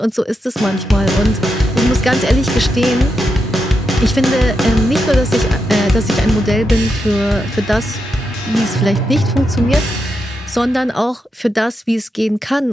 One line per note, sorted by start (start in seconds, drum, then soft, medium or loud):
0.56 snare medium
0.90 kick loud
0.90 open hi-hat medium
1.08 snare loud
1.17 kick medium
1.25 kick medium
1.25 open hi-hat medium
1.43 snare loud
1.60 kick loud
1.60 open hi-hat medium
1.77 snare loud
1.87 kick medium
1.95 kick loud
1.95 open hi-hat medium
2.13 snare loud
2.30 kick loud
2.30 open hi-hat medium
2.48 snare loud
2.57 kick medium
2.66 kick medium
2.66 open hi-hat medium
2.83 snare loud
3.01 kick loud
3.01 open hi-hat medium
3.18 snare loud
3.27 kick medium
3.36 kick loud
3.36 open hi-hat soft
3.54 snare loud
3.71 kick loud
3.71 open hi-hat medium
3.89 snare loud
3.97 kick loud
4.06 kick medium
4.06 open hi-hat medium
4.24 snare loud
4.41 kick loud
4.41 open hi-hat medium
4.59 snare loud
4.68 kick medium
4.77 kick loud
4.77 open hi-hat medium
4.95 snare loud
5.14 kick loud
5.14 open hi-hat medium
5.32 snare loud
5.42 kick medium
5.51 kick medium
5.51 open hi-hat medium
5.71 snare loud
5.90 kick loud
5.90 open hi-hat medium
6.10 snare loud
6.19 kick medium
6.29 kick medium
6.29 snare medium
6.49 floor tom medium
6.70 kick loud
6.70 crash loud
6.90 kick medium
6.90 crash soft
7.10 crash soft
7.31 kick medium
7.31 crash soft
7.52 crash soft
7.73 kick medium
7.73 crash soft
7.93 crash medium
8.13 kick medium
8.13 crash soft
8.34 crash medium
8.55 snare medium
8.75 high tom medium
8.95 high tom medium
9.16 mid tom medium
9.37 mid tom loud
9.57 floor tom loud
9.73 kick loud
9.73 snare loud
9.73 crash loud